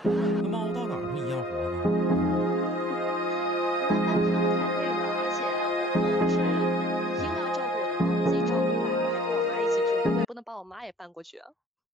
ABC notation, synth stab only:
X:1
M:4/4
L:1/8
Q:"Swing 16ths" 1/4=117
K:Fm
V:1 name="Synth stab"
[F,A,CEA]6- [F,A,CEA] [F,A,CEA] | [F,A,CEA]6- [F,A,CEA] [F,A,CEA] | [F,A,CEA]6- [F,A,CEA] [F,A,CEA] | [F,A,CEA]6- [F,A,CEA] [F,A,B,DA] |
[F,A,B,DA]6- [F,A,B,DA] [F,A,B,DA] |]